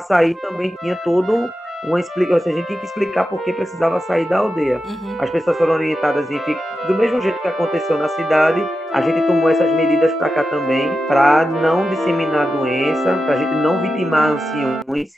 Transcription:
0.34 0.61 C5 medium
0.77 1.04 E5 medium
1.21 1.48 F5 medium
1.65 1.91 E5 medium
2.07 2.34 D5 medium
2.51 3.24 C5 medium
3.35 3.62 A#4 medium
3.78 4.88 A4 medium
5.05 5.32 B4 medium
5.48 5.75 G4 medium
5.48 5.75 C5 medium
5.92 6.18 B4 medium
5.92 6.18 D5 medium
6.33 6.60 C5 medium
6.33 6.52 E5 medium
6.54 6.73 F5 medium
6.76 7.03 B4 medium
6.76 6.95 E5 medium
6.97 7.16 D5 medium
7.18 7.45 A4 medium
7.18 7.37 C5 medium
7.40 8.69 D5 medium
7.61 8.36 G4 loud
8.47 8.74 F4 medium
8.89 10.02 E4 medium
8.89 10.02 E5 medium
10.21 10.48 F4 medium
10.21 11.33 C5 medium
10.64 10.91 C4 medium
10.64 10.91 G4 medium
11.09 11.36 E4 medium
11.09 11.36 A4 medium
11.51 11.78 F4 medium
11.51 11.70 A#4 medium
11.51 12.63 D5 medium
11.74 11.92 C5 medium
11.95 12.22 E4 medium
11.95 12.14 A#4 medium
12.18 12.35 G4 medium
12.39 12.65 D4 medium
12.39 12.57 F4 medium
12.61 13.92 G4 medium
12.81 13.56 C4 loud
12.81 13.94 E5 medium
13.69 13.96 A#3 medium
14.13 14.82 A3 medium
14.13 14.82 A4 medium
14.13 14.31 F5 medium
14.35 14.53 G5 medium
14.57 14.75 F5 medium

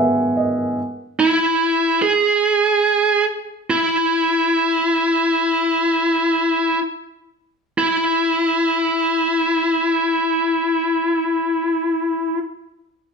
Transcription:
0.00 0.74 G#2 medium
0.00 0.73 D#3 soft
0.00 0.79 G#3 soft
0.00 0.75 B3 soft
0.00 0.34 E5 soft
0.00 0.79 F#5 medium
0.00 0.79 G#5 soft
0.37 0.75 D#5 soft
1.20 1.98 E4 medium
2.02 3.24 G#4 medium
3.70 6.79 E4 medium
7.78 12.38 E4 soft

